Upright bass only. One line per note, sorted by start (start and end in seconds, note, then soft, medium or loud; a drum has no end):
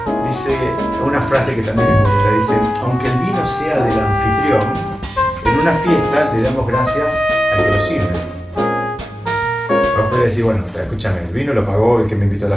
0.07 0.48 F#1 medium
0.49 0.91 C#2 medium
0.92 1.33 D#2 medium
1.35 1.76 F#2 medium
1.77 2.18 B2 medium
2.20 2.61 A#2 medium
2.62 3.03 G#2 medium
3.05 3.46 A#2 medium
3.47 3.88 C3 medium
3.90 4.31 C2 medium
4.32 4.58 E2 medium
4.61 muted upright bass stroke soft
4.75 5.16 G2 medium
5.17 5.58 F2 medium
5.60 6.01 C2 medium
6.02 6.43 G#1 medium
6.44 6.70 A#1 medium
6.73 muted upright bass stroke soft
6.87 7.28 A1 medium
7.29 7.70 C2 medium
7.71 8.13 D#2 medium
8.14 8.55 F2 medium
8.56 8.97 A#2 medium
8.99 9.40 G#2 medium
9.42 9.83 A#2 medium
9.84 10.25 C3 medium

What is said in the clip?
dice una frase que también es muy linda, dice, aunque el vino sea del anfitrión, en una fiesta le damos gracias al que lo sirve. Vos podría decir, bueno, escúchame, el vino lo pagó el que me invitó a la